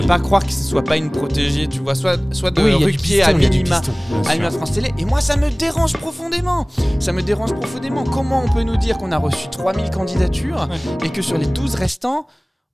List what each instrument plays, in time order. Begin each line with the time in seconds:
0.00 fingered electric bass C2, upright piano C#3 G3 A#3 C4 E4, closed hi-hat
0.44 closed hi-hat
0.71 upright piano C#3 G3 A#3 C4 G4
0.86 cross-stick, closed hi-hat
1.12 upright piano G3 A#3 C4 C#4 G4, closed hi-hat
1.30 fingered electric bass C#2, closed hi-hat
1.71 fingered electric bass C3, closed hi-hat
2.13 fingered electric bass C2, closed hi-hat
2.55 fingered electric bass C#2, cross-stick, closed hi-hat
2.97 fingered electric bass D#1, closed hi-hat
3.25 fingered electric bass E1
3.40 fingered electric bass F1, upright piano C3 F3 A#3, kick, closed hi-hat
3.44 upright piano D#4 G4
3.82 closed hi-hat
4.09 upright piano C3 F3 A#3 D#4
4.13 upright piano A#4
4.24 cross-stick, closed hi-hat
4.50 upright piano C3 F3 A#3 D#4 G4
4.68 fingered electric bass G1, closed hi-hat
5.09 kick, closed hi-hat
5.36 kick
5.51 closed hi-hat
5.77 fingered electric bass A#1, kick
5.93 cross-stick, closed hi-hat
6.35 fingered electric bass G#1, closed hi-hat
6.77 fingered electric bass C#2, upright piano C3 F3 A#3 D#4, kick, closed hi-hat
6.81 upright piano G#4
7.20 closed hi-hat
7.45 upright piano C3 F3 A#3 D#4 G4
7.62 cross-stick, closed hi-hat
7.89 upright piano C3 F3 A#3 D#4 G#4
8.05 fingered electric bass D#2, upright piano A#5, closed hi-hat
8.32 upright piano G#5
8.47 upright piano G#5, kick, closed hi-hat
8.74 upright piano G5, kick
8.89 upright piano G5, closed hi-hat
9.18 fingered electric bass F2, upright piano F5
9.32 upright piano A#4 D#5, cross-stick, closed hi-hat
9.59 upright piano C5 F5
9.74 fingered electric bass D#2, upright piano A#4 C#5 D#5, closed hi-hat
10.01 upright piano G#4 C#5
10.14 fingered electric bass D#2, upright piano C3 F3 A#3 D#4 G#4, kick, closed hi-hat
10.58 closed hi-hat
10.84 upright piano C3 F3 A#3 D#4 A#4
11.00 cross-stick, closed hi-hat
11.27 upright piano C3 F3 A#3 D#4 G#4
11.44 fingered electric bass C#2, closed hi-hat
11.85 kick, closed hi-hat